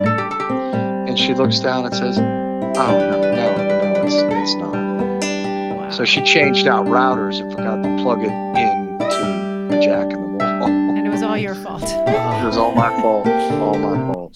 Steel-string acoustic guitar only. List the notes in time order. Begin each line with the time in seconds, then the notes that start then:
0.03 A2
0.50 C4
0.73 A2 G3
1.19 C4
1.44 A2
1.92 G3
2.16 A2 C4
2.62 E4
2.74 G4
2.86 E2 E3 G3 D4 G4
3.32 G4
3.56 E2 G3
4.02 D4
4.28 E2
4.73 G3
4.99 E2 B3
5.21 D4
5.44 G4
5.71 E2
6.17 G4
6.42 E2 G3
6.86 D4
7.13 E2
7.58 G3
7.84 E2 D4
8.29 G4
8.54 E2
9.00 E4
9.11 G4
9.22 E2 G3
9.69 D4
9.94 E2
10.41 G3
10.65 E2 D4
11.12 G4
11.37 C3
11.82 E4
12.06 C3
12.52 C4
12.77 C3
13.24 A#3
13.50 D3
13.94 C3